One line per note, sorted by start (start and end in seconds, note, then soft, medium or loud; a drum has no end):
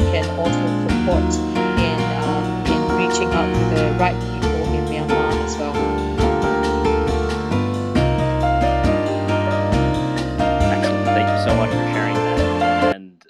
0.00 0.41 F2 medium
0.00 0.43 F3 medium
0.00 0.44 C4 soft
0.00 0.42 D4 medium
0.00 0.45 D4 soft
0.00 0.41 A4 medium
0.00 0.46 A4 medium
0.00 0.46 A#4 medium
0.00 0.41 C5 medium
0.00 0.46 C5 medium
0.00 0.46 D5 medium
0.00 kick medium
0.00 ride medium
0.22 cross-stick medium
0.22 ride soft
0.44 0.86 A#1 medium
0.44 0.74 G#3 soft
0.44 0.85 G#3 medium
0.44 0.74 C4 soft
0.44 0.74 D4 soft
0.44 0.86 D4 medium
0.44 0.86 F4 medium
0.44 ride soft
0.67 ride soft
0.89 1.09 D#2 loud
0.89 1.75 D#3 medium
0.89 1.32 F#3 medium
0.89 1.33 A#3 medium
0.89 1.33 F4 medium
0.89 kick medium
0.89 cross-stick medium
0.89 ride medium
1.11 1.73 D#2 medium
1.11 2.24 F#3 soft
1.11 2.24 D#4 soft
1.11 1.54 F4 soft
1.11 ride soft
1.32 ride soft
1.55 1.96 F#3 medium
1.55 1.96 A#3 medium
1.55 2.18 A#3 soft
1.55 1.96 F4 medium
1.55 2.18 F4 soft
1.55 2.18 F#4 soft
1.55 2.18 A#4 medium
1.55 ride soft
1.76 2.62 A#1 medium
1.76 2.63 A#2 medium
1.76 kick medium
1.76 cross-stick medium
1.76 ride medium
1.98 2.61 F#3 medium
1.98 2.61 A#3 medium
1.98 2.62 F4 medium
1.98 ride soft
2.22 2.64 F#3 soft
2.22 2.65 A#3 soft
2.22 2.64 F#4 soft
2.22 ride soft
2.26 2.65 D#4 soft
2.44 ride soft
2.65 2.86 D#2 loud
2.65 3.51 D#3 medium
2.65 3.09 F#3 medium
2.65 2.95 F#3 soft
2.65 3.09 A#3 medium
2.65 2.96 D#4 soft
2.65 3.10 F4 medium
2.65 2.69 F4 soft
2.65 kick medium
2.65 cross-stick medium
2.65 ride medium
2.70 2.88 A#3 soft
2.70 2.89 F4 soft
2.70 2.88 F#4 soft
2.70 2.88 A#4 medium
2.87 3.49 D#2 medium
2.87 3.51 A#3 soft
2.87 3.32 F4 medium
2.87 3.51 F#4 medium
2.87 3.51 A#4 medium
2.87 ride soft
3.10 cross-stick medium
3.10 ride soft
3.31 3.72 F#3 medium
3.31 3.52 F#3 soft
3.31 3.72 A#3 medium
3.31 3.53 D#4 soft
3.31 3.72 F4 medium
3.31 3.53 F4 soft
3.31 kick medium
3.31 ride soft
3.54 4.39 A#1 medium
3.54 4.40 A#2 medium
3.54 kick medium
3.54 ride medium
3.76 4.39 F#3 medium
3.76 4.39 A#3 medium
3.76 4.39 F4 medium
3.76 cross-stick medium
3.76 ride soft
3.99 ride soft
4.20 ride soft
4.42 4.63 D2 loud
4.42 5.28 D3 medium
4.42 4.86 A#3 soft
4.42 4.86 F4 medium
4.42 4.86 A4 medium
4.42 kick medium
4.42 cross-stick medium
4.42 ride medium
4.64 5.27 D2 medium
4.64 4.95 A#3 soft
4.64 4.95 F4 soft
4.64 ride soft
4.86 ride soft
5.08 5.71 A#3 medium
5.08 5.72 A#3 soft
5.08 5.71 F4 medium
5.08 5.72 F4 soft
5.08 5.72 G4 soft
5.08 5.72 A4 medium
5.08 5.72 A#4 medium
5.08 ride soft
5.29 6.15 D2 medium
5.29 6.16 D3 medium
5.29 kick medium
5.29 cross-stick medium
5.29 ride medium
5.53 ride soft
5.74 6.15 A#3 medium
5.74 6.15 F4 medium
5.74 6.15 A4 medium
5.74 ride soft
5.78 6.18 G3 soft
5.78 6.18 A#3 soft
5.78 6.18 D4 soft
5.78 6.18 G4 soft
5.98 ride soft
6.17 6.40 D2 medium
6.17 7.04 D3 medium
6.17 6.62 A#3 medium
6.17 6.22 A#3 soft
6.17 6.62 F4 medium
6.17 6.63 A4 medium
6.17 kick medium
6.17 cross-stick medium
6.17 ride medium
6.23 6.43 A#3 soft
6.23 6.43 F4 soft
6.23 6.42 G4 medium
6.23 6.42 A#4 medium
6.41 7.04 D2 medium
6.41 7.05 A#3 medium
6.41 7.05 F4 medium
6.41 7.05 G4 medium
6.41 7.05 A#4 medium
6.41 ride soft
6.63 cross-stick medium
6.63 ride medium
6.84 7.47 A#3 medium
6.84 7.48 F4 medium
6.84 7.48 A4 medium
6.84 kick medium
6.84 ride soft
7.07 7.49 D2 medium
7.07 7.49 D3 medium
7.07 7.27 A3 soft
7.07 7.27 A#3 soft
7.07 7.28 F4 soft
7.07 kick medium
7.07 ride medium
7.29 cross-stick medium
7.29 ride soft
7.51 7.92 G1 medium
7.51 7.81 A3 soft
7.51 7.81 B3 soft
7.51 7.92 D4 medium
7.51 7.92 F4 medium
7.51 7.81 F4 soft
7.51 7.92 B4 medium
7.51 ride soft
7.73 ride soft
7.95 8.16 C2 loud
7.95 8.81 C3 medium
7.95 8.58 A#3 medium
7.95 8.82 A#3 soft
7.95 8.58 D#4 medium
7.95 8.83 D#4 soft
7.95 8.58 F4 medium
7.95 8.83 F4 soft
7.95 kick medium
7.95 cross-stick medium
7.95 ride medium
8.18 8.80 C2 medium
8.18 8.40 D#5 medium
8.18 ride soft
8.40 8.63 F5 medium
8.40 ride soft
8.61 9.24 A#3 medium
8.61 9.24 D#4 medium
8.61 9.25 F4 medium
8.61 8.84 D5 medium
8.61 ride soft
8.84 9.68 G2 medium
8.84 9.70 G3 medium
8.84 9.04 A#3 soft
8.84 9.04 D4 soft
8.84 9.04 D#4 soft
8.84 9.04 F4 soft
8.84 9.07 D#5 medium
8.84 kick medium
8.84 cross-stick medium
8.84 ride medium
9.06 9.28 G4 soft
9.06 ride soft
9.28 9.69 A#3 medium
9.28 9.69 D#4 medium
9.28 9.69 F4 medium
9.28 9.51 A#4 medium
9.28 ride soft
9.47 9.49 D5 medium
9.47 ride soft
9.51 9.92 D#5 medium
9.72 9.93 C2 loud
9.72 10.58 C3 medium
9.72 10.01 A#3 soft
9.72 10.16 A#3 medium
9.72 10.02 D#4 soft
9.72 10.16 D#4 medium
9.72 10.02 F4 soft
9.72 10.17 F4 medium
9.72 kick medium
9.72 cross-stick medium
9.72 ride medium
9.94 10.57 C2 medium
9.94 ride soft
10.16 cross-stick medium
10.16 ride soft
10.38 10.58 A#3 soft
10.38 11.01 A#3 medium
10.38 10.59 D4 soft
10.38 10.58 D#4 soft
10.38 11.02 D#4 medium
10.38 10.59 F4 soft
10.38 11.02 F4 medium
10.38 10.60 F5 medium
10.38 kick medium
10.38 ride soft
10.60 11.45 G2 medium
10.60 11.47 G3 medium
10.60 10.83 D#5 medium
10.60 kick medium
10.60 ride medium
10.82 11.05 D5 medium
10.82 cross-stick medium
10.82 ride soft
11.05 11.33 A#3 medium
11.05 11.34 D#4 medium
11.05 11.34 F4 medium
11.05 11.27 F5 medium
11.05 ride soft
11.27 11.48 D#5 medium
11.27 ride soft
11.46 11.69 A#1 loud
11.46 12.92 A#3 medium
11.46 12.35 A#3 medium
11.46 11.93 D4 medium
11.46 11.93 A4 medium
11.46 11.93 C5 medium
11.46 11.49 C#5 soft
11.46 12.92 D5 medium
11.46 12.92 A5 medium
11.46 12.92 C6 medium
11.46 kick medium
11.46 cross-stick medium
11.46 ride medium
11.51 11.71 D5 medium
11.71 12.33 A#1 medium
11.71 12.36 C4 soft
11.71 12.36 D4 soft
11.71 11.93 F4 soft
11.71 ride soft
11.93 12.15 A4 medium
11.93 ride soft
12.15 12.78 D4 medium
12.15 12.78 A4 medium
12.15 12.36 C5 medium
12.15 12.78 C5 medium
12.15 ride soft
12.36 12.92 F2 medium
12.36 12.92 F3 medium
12.36 12.57 A3 soft
12.36 12.57 C4 soft
12.36 12.57 D4 soft
12.36 12.60 D5 medium
12.36 kick medium
12.36 cross-stick medium
12.36 ride medium
12.59 12.74 F5 medium
12.59 ride soft
12.81 12.92 D4 medium
12.81 12.92 A4 medium
12.81 12.92 C5 medium
12.81 ride soft